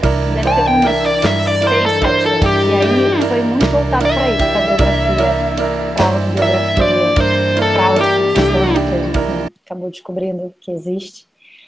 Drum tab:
RD |xxxxxxxxxxxx|xxxxxxxxxxxx|
SD |---o-----o--|---o-----o--|
BD |o----oo----o|o----oo----o|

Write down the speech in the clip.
deve ter uns seis, sete anos. E aí foi muito voltado para isso, para biografia, para autobiografia, para autoficção, que a gente né, acabou descobrindo que existe.